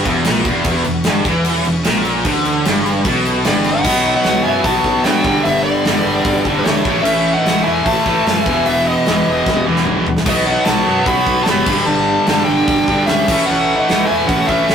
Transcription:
Already playing: analog synth pad E3 F#4 B4
0.05 fingered electric bass E1, overdriven electric guitar E2, kick, crash
0.25 fingered electric bass A#1, overdriven electric guitar A#2, snare, crash
0.45 fingered electric bass E1, overdriven electric guitar E2, kick, crash
0.64 fingered electric bass E1, overdriven electric guitar E2, analog synth pad C#4, kick, crash
0.84 fingered electric bass E1, overdriven electric guitar E2, crash
1.04 fingered electric bass G1, overdriven electric guitar G2, snare, crash
1.25 fingered electric bass E2, overdriven electric guitar E3, kick, snare, crash
1.45 crash
1.55 snare
1.65 fingered electric bass E1, overdriven electric guitar E2, crash
1.84 fingered electric bass A#1, overdriven electric guitar A#2, snare, crash
2.05 crash
2.25 fingered electric bass D2, overdriven electric guitar D3, kick, crash
2.45 crash
2.65 fingered electric bass G1, overdriven electric guitar G2, snare, crash
2.86 crash
3.04 fingered electric bass B1, overdriven electric guitar B2, kick, crash
3.25 crash
3.45 fingered electric bass G1, overdriven electric guitar G2, lead electric guitar B3 D5, snare, crash
3.64 lead electric guitar D#4 F#5, crash
3.85 fingered electric bass B1, overdriven electric guitar B2 F#3, analog synth pad B3 F#4 C#5, kick, crash
3.89 overdriven electric guitar B3
4.14 lead electric guitar D#4 F#5
4.24 fingered electric bass B1, snare, open hi-hat
4.44 fingered electric bass F#2, overdriven electric guitar B2 F#3 B3, lead electric guitar E4 G#5
4.64 fingered electric bass B1, overdriven electric guitar B2 F#3 B3, lead electric guitar F#4 A5, kick, open hi-hat
4.84 fingered electric bass B1, kick
5.03 fingered electric bass A2, overdriven electric guitar B2 F#3 B3, lead electric guitar D4 G5, snare, open hi-hat
5.24 fingered electric bass G1, overdriven electric guitar G2 D3 G3, analog synth pad G3 D4 A4, kick
5.43 fingered electric bass G1, lead electric guitar B3 E5, open hi-hat
5.63 lead electric guitar B3 D5
5.85 fingered electric bass G1, overdriven electric guitar G2 D3 G3, snare, open hi-hat
6.05 fingered electric bass G1, overdriven electric guitar G2 D3 G3
6.25 fingered electric bass G1, kick, open hi-hat
6.45 fingered electric bass G1, overdriven electric guitar G2 D3 G3, kick
6.58 lead electric guitar G3 B4
6.63 fingered electric bass D2, lead electric guitar A3 C#5, snare, open hi-hat
6.84 fingered electric bass A1, overdriven electric guitar A2 E3 A3, analog synth pad E3 A3 B4, kick
7.02 lead electric guitar C#4 E5, crash
7.06 fingered electric bass A1
7.33 lead electric guitar D#4 F#5
7.45 fingered electric bass A1, overdriven electric guitar A2 E3 A3, snare, open hi-hat
7.64 fingered electric bass E2, overdriven electric guitar A3, lead electric guitar E4 G#5
7.68 overdriven electric guitar A2 E3
7.85 fingered electric bass A1, lead electric guitar E4 A5, kick, open hi-hat
8.06 fingered electric bass A1, overdriven electric guitar A2 E3 A3, kick
8.26 fingered electric bass F#2, lead electric guitar E4 G#5, snare, open hi-hat
8.46 fingered electric bass E1, overdriven electric guitar E2 B2 E3, analog synth pad F#5, kick
8.66 fingered electric bass E1, lead electric guitar B3 E5, open hi-hat
8.84 lead electric guitar B3 D#5
9.06 fingered electric bass E1, overdriven electric guitar E2 B2 E3, snare, open hi-hat
9.27 fingered electric bass E1, overdriven electric guitar E2 B2 E3
9.46 fingered electric bass E1, kick, snare
9.56 high tom
9.67 fingered electric bass E1, overdriven electric guitar E2 B2 E3
9.76 snare
9.86 fingered electric bass B1, mid tom
10.07 fingered electric bass E1, floor tom
10.17 snare
10.26 fingered electric bass B1, overdriven electric guitar B2 F#3 B3, lead electric guitar B3 D#5, analog synth pad B3 F#4 C#5, kick, splash, crash
10.46 lead electric guitar D#4 F#5
10.65 fingered electric bass B1, lead electric guitar F#4 A5, snare, open hi-hat
10.86 fingered electric bass F#2, overdriven electric guitar B2 F#3 B3
11.05 fingered electric bass B1, overdriven electric guitar B2 F#3, lead electric guitar F#4 B5, kick, open hi-hat
11.10 overdriven electric guitar B3
11.27 fingered electric bass B1, kick
11.43 overdriven electric guitar B2, lead electric guitar F#4 G4 A5, snare, open hi-hat
11.48 fingered electric bass F#1, overdriven electric guitar F#3 B3, lead electric guitar B5
11.66 fingered electric bass G1, overdriven electric guitar G2 D3, analog synth pad G3 D4 A4, kick, crash
11.70 overdriven electric guitar G3
11.86 fingered electric bass G1, lead electric guitar D4 A5
12.27 fingered electric bass G1, overdriven electric guitar G2 D3, snare, open hi-hat
12.31 overdriven electric guitar G3
12.45 fingered electric bass G1, lead electric guitar D4 G5
12.49 overdriven electric guitar G2 D3 G3
12.68 fingered electric bass G1, kick, open hi-hat
12.88 fingered electric bass G1, overdriven electric guitar G2 D3 G3, kick
13.06 fingered electric bass D2, lead electric guitar C#4 E5, snare, open hi-hat
13.28 fingered electric bass A1, overdriven electric guitar A2 E3 A3, analog synth pad E3 B4, kick, crash
13.32 analog synth pad A3
13.46 lead electric guitar C#4 F#5
13.51 fingered electric bass A1
13.75 lead electric guitar D#4 F#5
13.88 fingered electric bass A1, overdriven electric guitar A2 E3 A3, snare, open hi-hat
14.07 overdriven electric guitar A3, lead electric guitar E4 G#5
14.11 fingered electric bass E2, overdriven electric guitar A2 E3
14.26 fingered electric bass A1, lead electric guitar C#4 F#5, kick, open hi-hat
14.46 fingered electric bass A1, overdriven electric guitar A3, lead electric guitar C#4 E5, kick
14.51 overdriven electric guitar A2 E3
14.69 fingered electric bass F#1, snare, open hi-hat

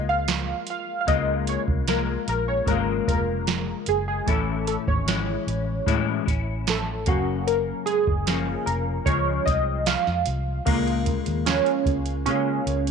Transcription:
Already playing: fingered electric bass C#2, clean electric guitar G#3 A#3 F4, synth keys D#5
0.09 synth keys F5
0.28 snare, closed hi-hat
0.67 synth keys F5, closed hi-hat
1.01 synth keys F5
1.07 fingered electric bass C#2, clean electric guitar C#3 G#3 A#3 F4, synth keys D#5, kick, closed hi-hat
1.47 synth keys C#5, closed hi-hat
1.68 fingered electric bass C2, kick
1.88 clean electric guitar G#3 A#3 F4, synth keys A#4, snare, closed hi-hat
2.28 fingered electric bass A#1, synth keys A#4, closed hi-hat
2.48 synth keys C#5
2.66 fingered electric bass G#1, clean electric guitar C#3 G#3, synth keys A#4, kick, closed hi-hat
2.70 clean electric guitar A#3 F4
3.08 fingered electric bass F1, synth keys A#4, kick, closed hi-hat
3.47 snare, closed hi-hat
3.86 fingered electric bass F#1, synth keys G#4, closed hi-hat
4.08 synth keys G#4
4.26 fingered electric bass A1, clean electric guitar A2 E3 C#4 E4, synth keys A4, kick, closed hi-hat
4.67 synth keys A4, closed hi-hat
4.87 fingered electric bass G#1, synth keys C#5, kick
5.06 clean electric guitar E3 G#3 C#4 E4, snare, closed hi-hat
5.47 fingered electric bass A1, closed hi-hat
5.86 clean electric guitar A2 E3 G#3 C#4 E4, fingered electric bass A2, kick, closed hi-hat
6.25 fingered electric bass A1, clean electric guitar C#4 E4, kick, closed hi-hat
6.67 synth keys A4, snare, closed hi-hat
7.06 fingered electric bass F#1, clean electric guitar F#2 C#3 A#3 C#4, synth keys F#4, kick, closed hi-hat
7.47 synth keys A#4, closed hi-hat
7.86 synth keys G#4, closed hi-hat
8.07 fingered electric bass F#1, kick
8.26 clean electric guitar C#3 F3 A#3 C#4, snare, closed hi-hat
8.66 fingered electric bass F1, synth keys A#4, closed hi-hat
9.05 fingered electric bass C#2, clean electric guitar C#3 F3 G#3, synth keys C#5, kick, closed hi-hat
9.45 fingered electric bass C2, clean electric guitar F3 G#3 C4, synth keys D#5, kick, closed hi-hat
9.86 synth keys F5, snare, closed hi-hat
10.07 fingered electric bass F2, snare
10.26 fingered electric bass C2, closed hi-hat
10.65 fingered electric bass C#2, clean electric guitar C#3 G#3 A#3 F4, synth keys A#3, kick, closed hi-hat, crash
10.88 closed hi-hat
11.06 kick, closed hi-hat
11.26 fingered electric bass D#2, closed hi-hat
11.45 clean electric guitar C#3 G#3 A#3 F4, synth keys C#4, snare, closed hi-hat
11.66 closed hi-hat
11.86 fingered electric bass C#2, kick, closed hi-hat
12.06 closed hi-hat
12.26 clean electric guitar C#3 G#3 A#3 F4, fingered electric bass C#3, synth keys C#4, closed hi-hat
12.67 fingered electric bass C#2, closed hi-hat
12.87 closed hi-hat

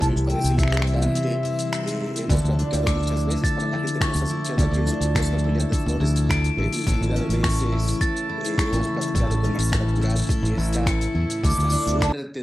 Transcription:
Already playing: steel-string acoustic guitar E4
0.01 fingered electric bass C2, steel-string acoustic guitar C3, analog synth pad C3 E3 G3, flute A5, kick, open hi-hat, shaker
0.16 fingered electric bass C2, shaker
0.30 steel-string acoustic guitar E4, flute G5, open hi-hat
0.44 fingered electric bass C2, open hi-hat, shaker
0.58 steel-string acoustic guitar C4, flute E5, finger snap, kick, open hi-hat, shaker
0.63 finger snap
0.68 finger snap
0.72 finger snap, shaker
0.77 finger snap
0.82 finger snap
0.87 steel-string acoustic guitar E4, flute E5, open hi-hat
1.02 shaker
1.15 steel-string acoustic guitar C4, open hi-hat, shaker
1.43 steel-string acoustic guitar E4, open hi-hat
1.59 open hi-hat, shaker
1.72 steel-string acoustic guitar C4, finger snap, open hi-hat, shaker
1.87 open hi-hat, shaker
2.01 steel-string acoustic guitar E4
2.16 open hi-hat, shaker
2.28 fingered electric bass D2, analog synth pad D3 F3 A3 E4, steel-string acoustic guitar D3 A4, kick, open hi-hat, shaker
2.44 fingered electric bass D2, shaker
2.59 steel-string acoustic guitar D4, open hi-hat
2.73 fingered electric bass D2, open hi-hat, shaker
2.86 steel-string acoustic guitar A4, glockenspiel D6, finger snap, kick, open hi-hat, shaker
3.03 shaker
3.16 steel-string acoustic guitar E4
3.31 shaker
3.44 steel-string acoustic guitar A4, glockenspiel A6, kick, open hi-hat, shaker
3.60 shaker
3.73 steel-string acoustic guitar E4
3.87 open hi-hat, shaker
4.01 steel-string acoustic guitar A4, glockenspiel C#6, finger snap, kick, open hi-hat, shaker
4.15 fingered electric bass D2, open hi-hat, shaker
4.30 steel-string acoustic guitar E4
4.44 open hi-hat, shaker
4.58 fingered electric bass D2, steel-string acoustic guitar D3 A4, kick, open hi-hat, shaker
4.71 fingered electric bass D2, shaker
4.87 steel-string acoustic guitar D4, open hi-hat
5.01 fingered electric bass D2, open hi-hat, shaker
5.15 steel-string acoustic guitar A4, finger snap, kick, open hi-hat, shaker
5.39 shaker
5.44 steel-string acoustic guitar E4
5.60 shaker
5.72 steel-string acoustic guitar A4, kick, open hi-hat, shaker
5.86 fingered electric bass D2, shaker
6.00 fingered electric bass D2, steel-string acoustic guitar E4
6.16 open hi-hat, shaker
6.29 steel-string acoustic guitar A4, glockenspiel D7, finger snap, kick, open hi-hat, shaker
6.44 open hi-hat, shaker
6.57 fingered electric bass A1, steel-string acoustic guitar E4
6.73 open hi-hat, shaker
6.76 shaker
6.78 shaker
6.81 shaker
6.84 shaker
6.86 fingered electric bass A1, steel-string acoustic guitar A2 A4, analog synth pad C#3 E3 A3, kick, open hi-hat, shaker
6.88 shaker
7.01 fingered electric bass A1, shaker
7.16 steel-string acoustic guitar C#4, open hi-hat
7.29 fingered electric bass A1, open hi-hat
7.43 steel-string acoustic guitar A4, glockenspiel C#6, finger snap, kick, open hi-hat, shaker
7.59 shaker
7.72 steel-string acoustic guitar E4
7.88 shaker
8.01 steel-string acoustic guitar A4, glockenspiel A6, kick, open hi-hat, shaker
8.17 shaker
8.29 steel-string acoustic guitar E4
8.45 open hi-hat, shaker
8.58 steel-string acoustic guitar A4, glockenspiel C#6, finger snap, kick, open hi-hat, shaker
8.73 fingered electric bass A1, open hi-hat, shaker
8.87 steel-string acoustic guitar E4
9.01 open hi-hat, shaker
9.15 fingered electric bass A1, steel-string acoustic guitar A2 A4, kick, open hi-hat, shaker
9.30 fingered electric bass A1, shaker
9.44 steel-string acoustic guitar C#4, open hi-hat
9.58 fingered electric bass A1, open hi-hat, shaker
9.72 steel-string acoustic guitar A4, finger snap, kick, open hi-hat, shaker
9.89 shaker
9.95 shaker
10.01 steel-string acoustic guitar E4, shaker
10.10 shaker
10.16 shaker
10.18 shaker
10.21 shaker
10.23 shaker
10.26 shaker
10.29 steel-string acoustic guitar A4, kick, open hi-hat, shaker
10.31 shaker
10.43 fingered electric bass A1, shaker
10.57 fingered electric bass A1, steel-string acoustic guitar E4
10.73 open hi-hat, shaker
10.86 steel-string acoustic guitar A4, glockenspiel C#7, finger snap, kick, open hi-hat, shaker
11.01 open hi-hat, shaker
11.15 fingered electric bass E2, steel-string acoustic guitar E4
11.30 open hi-hat, shaker
11.43 fingered electric bass D2, analog synth pad D3 F3, steel-string acoustic guitar D3 A4, flute D6, kick, open hi-hat, shaker
11.58 fingered electric bass D2, shaker
11.72 steel-string acoustic guitar D4, open hi-hat
11.87 fingered electric bass D2, open hi-hat, shaker
12.00 steel-string acoustic guitar A4, flute A5, glockenspiel D6, finger snap, kick, open hi-hat, shaker

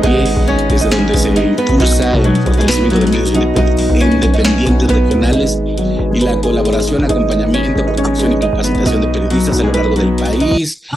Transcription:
Already playing: felt piano G#3 G#4 B4 C#5 D#5, analog synth pad G#3 B3 D#4
0.02 808-style bass G#1, felt piano G#3 G#4 B4, nylon-string guitar D#4 D#5, kick, closed hi-hat
0.06 felt piano F#5
0.26 open hi-hat
0.34 808-style bass G#1, felt piano G#3 G#4 B4, kick
0.38 felt piano D#5
0.48 nylon-string guitar C#4 C#5, closed hi-hat
0.59 closed hi-hat
0.70 808-style bass G#1, kick, closed hi-hat
0.80 nylon-string guitar D#4 D#5
0.91 nylon-string guitar C#4 C#5, snare, closed hi-hat
1.11 808-style bass G#1, felt piano G#3 G#4 B4, kick, closed hi-hat
1.15 felt piano D#5
1.36 nylon-string guitar D#4 D#5, closed hi-hat
1.58 nylon-string guitar B3 B4, closed hi-hat
1.69 808-style bass G#1, kick, closed hi-hat
1.78 808-style bass B1, felt piano B2 B3 D#4, analog synth pad F#3, nylon-string guitar D#4 D#5, kick, closed hi-hat
1.82 felt piano F#4
2.02 closed hi-hat
2.13 808-style bass B2, kick
2.24 nylon-string guitar F#3 F#4, closed hi-hat
2.35 closed hi-hat
2.46 808-style bass B1, kick, closed hi-hat
2.54 felt piano B2 B3, nylon-string guitar G#4, closed hi-hat
2.58 nylon-string guitar G#3, felt piano D#4 F#4, closed hi-hat
2.68 nylon-string guitar B3 B4, snare, closed hi-hat
2.88 felt piano B2 B3 D#4, nylon-string guitar F#3 F#4, closed hi-hat
2.92 felt piano F#4, closed hi-hat
3.01 closed hi-hat
3.07 closed hi-hat
3.12 closed hi-hat
3.33 felt piano B2 B3 D#4, nylon-string guitar D#4 D#5, closed hi-hat
3.37 felt piano F#4
3.54 808-style bass B1, felt piano B2 B3 D#4, nylon-string guitar D#4 D#5, kick, closed hi-hat
3.58 felt piano F#4
3.78 open hi-hat
3.88 808-style bass B1, felt piano B2 B3 D#4, kick
3.92 felt piano F#4
4.01 nylon-string guitar C#4 C#5, closed hi-hat
4.12 808-style bass C#2, closed hi-hat
4.22 808-style bass B1, kick, closed hi-hat
4.34 nylon-string guitar D#4 D#5, closed hi-hat
4.44 nylon-string guitar C#4 C#5, snare, closed hi-hat
4.65 808-style bass B1, felt piano B2 B3 D#4, kick, closed hi-hat
4.69 felt piano F#4
4.89 808-style bass B1, nylon-string guitar B3 B4, kick, closed hi-hat
5.11 808-style bass D#2, closed hi-hat
5.22 808-style bass B1, kick
5.30 808-style bass G#1, felt piano G#3 G#4 B4, analog synth pad G#3 B3 D#4, nylon-string guitar D#4 D#5, closed hi-hat
5.34 felt piano D#5
5.78 nylon-string guitar F#3 F#4, closed hi-hat
5.97 808-style bass G#1, felt piano G#3 G#4 B4
6.01 felt piano D#5
6.10 nylon-string guitar G#3 G#4
6.21 nylon-string guitar B3 B4, closed hi-hat
6.43 nylon-string guitar G#3 G#4, closed hi-hat
6.65 closed hi-hat
6.73 closed hi-hat
6.80 closed hi-hat
6.87 nylon-string guitar D#4 D#5, closed hi-hat
6.98 808-style bass G#1
7.07 808-style bass G#1, felt piano G#3 G#4 B4, nylon-string guitar D#4 D#5, closed hi-hat
7.11 felt piano D#5
7.31 closed hi-hat
7.54 nylon-string guitar C#4 C#5, closed hi-hat
7.74 808-style bass G#1, felt piano G#3 G#4 B4
7.78 felt piano D#5
7.86 nylon-string guitar D#4 D#5
7.97 nylon-string guitar C#4 C#5, closed hi-hat
8.18 felt piano G#3 G#4 B4, closed hi-hat
8.22 felt piano D#5
8.42 nylon-string guitar D#4 D#5, closed hi-hat
8.53 808-style bass G#1
8.64 nylon-string guitar B3 B4, closed hi-hat
8.75 808-style bass G#1, closed hi-hat
8.83 808-style bass B1, felt piano B2 B3 D#4, analog synth pad F#3, nylon-string guitar D#4 D#5, closed hi-hat
8.88 felt piano F#4
9.30 nylon-string guitar F#3 F#4, closed hi-hat
9.50 808-style bass B1, felt piano B2 B3 D#4
9.54 felt piano F#4
9.63 nylon-string guitar G#3 G#4
9.74 nylon-string guitar B3 B4, closed hi-hat
9.96 nylon-string guitar F#3 F#4, closed hi-hat
10.18 closed hi-hat
10.25 closed hi-hat
10.33 closed hi-hat
10.40 nylon-string guitar D#4 D#5, closed hi-hat
10.51 808-style bass B1

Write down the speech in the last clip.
pie, desde donde se impulsa el fortalecimiento de medios independientes regionales y la colaboración, acompañamiento, protección y capacitación de periodistas a lo largo del país.